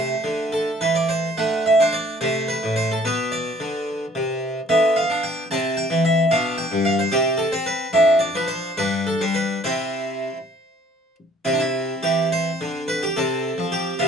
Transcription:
0.00 0.13 C3 soft
0.00 1.34 A3 soft
0.00 0.43 C5 medium
0.24 0.69 D3 soft
0.52 0.81 A4 medium
0.81 1.27 E3 soft
0.81 0.95 B4 medium
0.95 1.10 D5 medium
1.09 1.38 C5 medium
1.37 1.72 D3 soft
1.37 2.17 A3 soft
1.37 1.62 F#5 medium
1.66 1.80 E5 medium
1.80 2.13 D4 soft
1.80 1.94 C5 medium
1.93 2.17 D5 medium
2.21 2.55 C3 medium
2.21 3.00 A3 soft
2.21 2.49 C5 medium
2.48 2.72 B4 medium
2.63 2.96 A2 soft
2.76 2.90 C5 medium
2.91 3.05 A4 medium
3.05 3.49 B2 soft
3.05 4.66 B3 soft
3.05 3.32 B4 medium
3.32 3.87 D5 medium
3.60 4.04 D3 medium
4.15 4.59 C3 medium
4.69 5.02 D3 medium
4.69 5.46 B3 soft
4.69 4.96 E5 medium
4.96 5.23 F5 medium
5.10 5.42 D4 soft
5.23 5.46 G5 medium
5.51 5.83 C3 medium
5.51 6.28 C4 soft
5.51 5.77 A5 medium
5.77 6.00 G5 medium
5.90 6.23 E3 soft
6.05 6.32 E5 medium
6.31 6.64 B2 medium
6.31 7.08 D4 soft
6.31 6.54 F5 loud
6.58 6.85 G5 loud
6.72 7.04 G2 medium
6.85 6.99 F5 medium
6.99 7.12 C5 medium
7.12 7.45 C3 medium
7.12 7.51 C4 soft
7.12 7.39 G4 medium
7.38 7.52 A4 medium
7.52 7.85 C4 soft
7.52 7.66 C5 medium
7.66 7.89 B4 medium
7.93 8.27 F2 medium
7.93 8.74 D4 soft
7.93 8.17 E5 medium
8.19 8.34 D5 medium
8.35 8.69 F3 soft
8.35 8.50 B4 medium
8.48 8.77 C5 medium
8.77 9.12 G2 medium
8.77 9.61 D4 soft
8.77 9.06 B4 medium
9.07 9.21 A4 medium
9.21 9.56 G3 soft
9.21 9.36 C5 medium
9.34 9.60 B4 medium
9.64 10.28 C3 soft
9.64 10.36 C4 soft
9.64 10.36 E4 soft
9.64 11.15 C5 medium
11.45 11.92 C3 medium
11.45 13.12 C4 soft
11.45 11.53 E4 medium
11.53 11.60 D4 medium
11.59 12.03 E4 medium
12.03 12.49 E3 medium
12.03 12.27 G4 medium
12.32 12.80 C5 loud
12.61 13.06 D3 medium
12.88 13.02 B4 medium
13.03 13.17 G4 medium
13.16 13.51 C3 medium
13.16 13.96 C4 soft
13.16 13.64 A4 loud
13.58 13.92 F3 medium
13.72 14.00 G4 loud
13.99 14.07 C3 medium
13.99 14.07 B3 soft
13.99 14.07 F4 loud

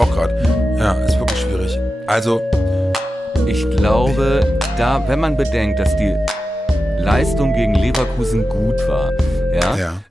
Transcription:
0.00 0.43 A1 loud
0.00 0.38 A2 medium
0.00 0.40 G#3 medium
0.00 0.42 C#4 medium
0.00 0.43 B4 medium
0.00 0.47 C#5 loud
0.00 kick medium
0.00 closed hi-hat medium
0.40 3.30 B2 medium
0.40 3.32 A#3 medium
0.45 1.06 B1 loud
0.45 3.33 D#4 medium
0.45 1.30 D#5 loud
0.45 kick loud
0.45 closed hi-hat medium
0.50 3.35 C#5 medium
1.09 1.89 B1 medium
1.09 kick medium
1.29 1.53 B4 medium
1.29 clap loud
1.52 1.72 A#4 medium
1.71 3.39 C#5 loud
2.11 closed hi-hat medium
2.53 2.93 F#2 loud
2.53 kick medium
2.53 closed hi-hat medium
2.94 clap loud
2.94 closed hi-hat medium
3.34 3.76 B1 loud
3.34 3.77 B2 medium
3.34 3.78 A#3 soft
3.34 3.78 D#4 soft
3.34 3.81 A#4 medium
3.34 kick medium
3.34 closed hi-hat medium
3.39 3.79 C#5 medium
3.73 7.05 G#2 medium
3.73 7.07 G3 medium
3.78 4.40 G#1 loud
3.78 7.08 A#4 medium
3.78 4.64 C5 loud
3.78 kick loud
3.78 closed hi-hat medium
3.83 3.88 B4 medium
3.90 7.13 C5 medium
4.42 5.46 G#1 medium
4.42 kick medium
4.62 5.03 F5 loud
4.62 clap loud
5.04 6.72 D#5 loud
5.44 5.84 C2 medium
5.44 closed hi-hat medium
5.86 6.26 G#1 loud
5.86 kick medium
5.86 closed hi-hat medium
6.28 clap loud
6.28 closed hi-hat medium
6.69 7.09 G#1 loud
6.69 7.11 D5 loud
6.69 kick medium
6.69 closed hi-hat medium
7.07 9.72 F3 medium
7.07 9.72 E4 medium
7.11 7.73 F1 loud
7.11 9.72 G4 medium
7.11 7.91 E5 loud
7.11 kick loud
7.11 closed hi-hat medium
7.16 7.21 G#4 medium
7.23 9.72 A4 medium
7.75 9.16 F1 medium
7.75 kick medium
7.94 8.16 C5 medium
7.94 clap loud
7.94 closed hi-hat medium
8.18 8.39 A4 medium
8.37 9.72 C5 loud
8.78 closed hi-hat medium
9.19 9.72 F1 loud
9.19 kick medium
9.19 closed hi-hat medium
9.61 clap loud
9.61 closed hi-hat medium

